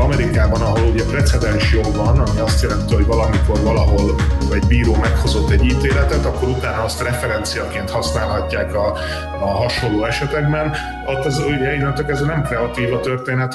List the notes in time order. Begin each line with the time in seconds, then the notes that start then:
Already playing: G#3 B3 D#4
0.02 D#5, closed hi-hat, mid tom, tambourine
0.12 G#1 D#4 D#5, clap, open hi-hat, tambourine
0.23 closed hi-hat, mid tom, tambourine
0.34 B4, kick, closed hi-hat, tambourine
0.45 G#1 D#4 C#5, closed hi-hat, tambourine
0.55 G#1, open hi-hat, mid tom, tambourine
0.66 D#5, closed hi-hat, tambourine
0.77 D#4, kick, clap, closed hi-hat, tambourine
0.87 C#5, closed hi-hat, tambourine
0.98 G#1 B4, open hi-hat, tambourine
1.09 D#4, closed hi-hat, tambourine
1.19 C#5, kick, closed hi-hat, tambourine
1.30 D#5, closed hi-hat, tambourine
1.41 G#1 D#4, open hi-hat, tambourine
1.52 C#5, clap, closed hi-hat, tambourine
1.62 B4, kick, clap, closed hi-hat, tambourine
1.73 D#4, closed hi-hat, tambourine
1.84 G#1 C#5, open hi-hat, tambourine
1.95 D#5, open hi-hat, mid tom, tambourine
2.05 D#4, kick, closed hi-hat, tambourine
2.16 G#1 D#5, closed hi-hat, tambourine
2.27 G#1 B4, open hi-hat, tambourine
2.37 D#4, closed hi-hat, tambourine
2.48 C#5, kick, clap, closed hi-hat, tambourine
2.59 D#5, closed hi-hat, tambourine
2.70 G#1 D#4, open hi-hat, tambourine
2.80 closed hi-hat, tambourine
2.91 C#3 A#3 F4 G#4 C#5, kick, closed hi-hat, tambourine
3.02 C#4, closed hi-hat, tambourine
3.12 C#2, open hi-hat, tambourine
3.23 A#4 D#5, closed hi-hat, tambourine
3.34 C#4, kick, clap, closed hi-hat, tambourine
3.45 closed hi-hat, mid tom, tambourine
3.55 C#2 G#4 C#5, clap, open hi-hat, tambourine
3.66 C#4, closed hi-hat, mid tom, tambourine
3.77 kick, closed hi-hat, tambourine
3.87 C#2 A#4, closed hi-hat, tambourine
3.98 C#2 C#4, open hi-hat, mid tom, tambourine
4.09 closed hi-hat, tambourine
4.20 G#4, kick, clap, closed hi-hat, tambourine
4.30 C#4 A#4, closed hi-hat, tambourine
4.41 C#2, open hi-hat, tambourine
4.52 A#4, closed hi-hat, tambourine
4.62 C#4 A#4, kick, closed hi-hat, tambourine
4.73 closed hi-hat, tambourine
4.84 C#2 G#4, kick, open hi-hat, tambourine
4.95 C#4 A#4, clap, closed hi-hat, tambourine
5.05 kick, clap, closed hi-hat, tambourine
5.16 A#4, closed hi-hat, mid tom, tambourine
5.27 C#2 C#4 A#4, open hi-hat, tambourine
5.38 open hi-hat, mid tom, tambourine
5.48 G#4, kick, closed hi-hat, tambourine
5.59 C#2 C#4 G#4, closed hi-hat, tambourine
5.70 C#2 A#4, open hi-hat, tambourine
5.80 A#4, closed hi-hat, tambourine
5.91 F4 C#5, kick, clap, closed hi-hat, tambourine
6.02 G#4, closed hi-hat, tambourine
6.12 C#2 C#4, open hi-hat, tambourine
6.23 G#4, closed hi-hat, tambourine
6.34 D#2 D#3 A#3 C#4 F#4 D#5 F#5, crash, downlifter
6.66 F5
6.98 D#5 A#5
7.30 C#5
7.63 F#5
7.73 C#5
8.05 D#2 C#5 A#5
8.37 C#5
8.70 C#5
9.02 D#5
9.13 G#5
9.34 C#5
9.77 B1 F#3 B3 D#4 F#5
10.09 G#5
10.41 F#5 G#5
10.73 F#5
11.05 F#5
11.16 F#5
11.48 B1 D#5 F#5
11.80 F#5
12.13 F#5
12.45 D#5
12.55 A#4
12.77 C#5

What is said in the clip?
Amerikában, ahol ugye precedens jog van, ami azt jelenti, hogy valamikor valahol vagy bíró meghozott egy ítéletet, akkor utána azt referenciaként használhatják a, a hasonló esetekben. Ott az ugye innentől kezdve nem kreatív a történet,